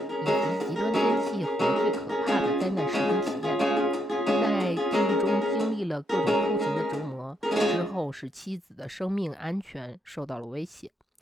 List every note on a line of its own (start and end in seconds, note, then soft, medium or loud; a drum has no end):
0.09 0.26 C#4 soft
0.09 0.26 G#4 soft
0.09 0.26 A#4 medium
0.26 0.43 F#3 medium
0.26 0.43 G#3 medium
0.26 0.43 C#4 medium
0.26 0.43 G#4 medium
0.26 0.42 A#4 medium
0.43 0.60 C#4 soft
0.43 0.60 G#4 medium
0.43 0.59 A#4 medium
0.60 muted nylon-string guitar stroke medium
0.76 0.94 C#4 soft
0.76 0.93 G#4 medium
0.76 0.93 A#4 medium
0.94 1.10 F#3 medium
0.94 1.10 G#3 medium
0.94 1.10 C#4 medium
0.94 1.10 G#4 medium
0.94 1.08 A#4 medium
1.10 1.26 C#4 soft
1.10 1.26 G#4 medium
1.10 1.26 A#4 medium
1.26 muted nylon-string guitar stroke medium
1.43 1.59 C#4 soft
1.43 1.60 G#4 soft
1.43 1.60 A#4 medium
1.59 1.76 F#3 medium
1.59 1.76 G#3 medium
1.59 1.77 C#4 medium
1.59 1.76 G#4 medium
1.59 1.75 A#4 medium
1.76 1.93 C#4 soft
1.76 1.93 G#4 medium
1.76 1.93 A#4 medium
1.93 muted nylon-string guitar stroke medium
2.09 2.26 C#4 soft
2.09 2.27 G#4 medium
2.09 2.26 A#4 medium
2.27 2.43 C#3 medium
2.27 2.43 G#3 medium
2.27 2.44 C#4 medium
2.27 2.44 F4 medium
2.27 2.42 G#4 medium
2.44 2.60 C#4 medium
2.44 2.60 F4 soft
2.44 2.60 G#4 medium
2.60 muted nylon-string guitar stroke medium
2.77 2.93 C#4 soft
2.77 2.94 F4 medium
2.77 2.93 G#4 medium
2.93 3.09 C#3 medium
2.93 3.10 G#3 medium
2.93 3.10 C#4 medium
2.93 3.09 F4 medium
2.93 3.08 G#4 loud
3.09 3.26 C#4 soft
3.09 3.26 F4 medium
3.09 3.26 G#4 medium
3.26 muted nylon-string guitar stroke medium
3.43 3.59 C#4 medium
3.43 3.60 F4 medium
3.43 3.59 G#4 medium
3.59 3.76 C#3 medium
3.59 3.76 G#3 medium
3.59 3.76 C#4 medium
3.59 3.76 F4 loud
3.59 3.75 G#4 medium
3.77 3.93 C#4 soft
3.77 3.93 F4 medium
3.77 3.93 G#4 medium
3.93 muted nylon-string guitar stroke medium
4.09 4.26 C#4 soft
4.09 4.27 F4 medium
4.09 4.26 G#4 medium
4.26 4.43 C#3 medium
4.26 4.43 G#3 medium
4.26 4.43 C#4 medium
4.26 4.43 F4 medium
4.26 4.42 G#4 medium
4.43 4.60 C#4 medium
4.43 4.60 F4 medium
4.43 4.59 G#4 medium
4.60 muted nylon-string guitar stroke medium
4.77 4.92 C#4 medium
4.77 4.93 F4 medium
4.77 4.93 G#4 medium
4.92 5.09 F#3 medium
4.92 5.09 G#3 medium
4.92 5.09 C#4 medium
4.92 5.09 G#4 loud
4.92 5.08 A#4 medium
5.09 5.25 C#4 soft
5.09 5.26 G#4 medium
5.09 5.26 A#4 medium
5.25 5.42 G#3 medium
5.25 5.43 C#4 medium
5.25 5.42 G#4 medium
5.25 5.40 A#4 medium
5.42 5.59 C#4 soft
5.42 5.59 G#4 medium
5.42 5.59 A#4 medium
5.59 muted nylon-string guitar stroke medium
6.09 6.27 C#4 medium
6.09 6.26 G#4 medium
6.09 6.26 A#4 medium
6.27 6.43 F#3 medium
6.27 6.43 G#3 medium
6.27 6.43 C#4 medium
6.27 6.43 G#4 loud
6.27 6.41 A#4 medium
6.43 6.58 C#4 soft
6.43 6.59 G#4 medium
6.43 6.59 A#4 medium
6.59 6.75 G#3 medium
6.59 6.76 C#4 medium
6.59 6.76 G#4 medium
6.59 6.75 A#4 medium
6.76 6.93 C#4 soft
6.76 6.93 G#4 medium
6.76 6.92 A#4 medium
6.93 muted nylon-string guitar stroke medium
7.43 7.50 C#4 soft
7.43 7.51 G#4 medium
7.43 7.52 A#4 medium
7.51 7.55 G#3 medium
7.51 7.55 C#4 medium
7.51 7.55 F4 medium
7.51 7.56 G#4 medium
7.56 7.59 G#3 medium
7.56 7.59 C#4 medium
7.56 7.60 F4 medium
7.56 7.60 G#4 medium
7.60 7.73 C#3 medium
7.60 7.73 G#3 medium
7.60 7.73 C#4 medium
7.60 7.74 F4 medium
7.60 7.74 G#4 loud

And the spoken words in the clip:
以及极端天气和最可怕的灾难实景体验。在地狱中经历了各种酷刑的折磨之后，是妻子的生命安全受到了威胁。